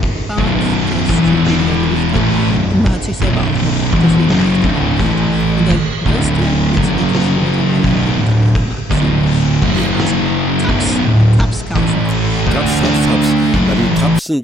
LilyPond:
<<
  \new Staff \with { instrumentName = "Distorted electric guitar" } { \clef bass \time 4/4 \key b \minor \tempo 4 = 84 r8 <b,, fis, b,>4 <e, b, e>4. <a, e a>8 <b,, fis,>8 | r8 <b,, fis, b,>4 <e, b, e>8 <fis, cis fis>8 <d, a, d>8 <a, e a>4 | r8 <d, a, d>4 <fis, cis fis>4. <b,, fis, b,>8 <d, a,>8 | r8 <d, a, d>4 <fis, cis fis>4. <b,, fis, b,>8 <d, a,>8 |
r8 <a, e a>4 <d a d'>4. <fis, cis fis>8 <a, e>8 | }
  \new Staff \with { instrumentName = "Distorted electric guitar" } { \clef bass \time 4/4 \key b \minor r8 <b,, fis, b,>4 <e, b, e>4. <a, e a>8 <b,, fis,>8 | r8 <b,, fis, b,>4 <e, b, e>8 <fis, cis fis>8 <d, a, d>8 <a, e a>4 | r8 <d, a, d>4 <fis, cis fis>4. <b,, fis, b,>8 <d, a,>8 | r8 <d, a, d>4 <fis, cis fis>4. <b,, fis, b,>8 <d, a,>8 |
r8 <a, e a>4 <d a d'>4. <fis, cis fis>8 <a, e>8 | }
  \new Staff \with { instrumentName = "Picked electric bass" } { \clef bass \time 4/4 \key b \minor r8 b,,,4 e,,4. a,,8 b,,,8 | r8 b,,,4 e,,8 fis,,8 d,,8 a,,4 | r8 d,,4 fis,,4. b,,,8 d,,8 | r8 d,,4 fis,,4. b,,,8 d,,8 |
r8 a,,4 d,4. fis,,8 a,,8 | }
  \new DrumStaff \with { instrumentName = "Drums" } \drummode { \time 4/4 <hho bd>8 bd8 hho8 bd8 <hho sn>4 <hho bd>4 | <hho bd>8 bd8 hho8 bd8 <hho sn>8 bd8 <hho bd>4 | <cymc bd>8 bd8 hho8 bd16 sn16 <hho sn>4 <hho bd>4 | <hho bd>8 bd8 hho8 <cymc bd>8 sn4 <hho bd>4 |
<hho bd>8 bd8 hho8 bd16 sn16 <hho sn>4 <hho bd>4 | }
>>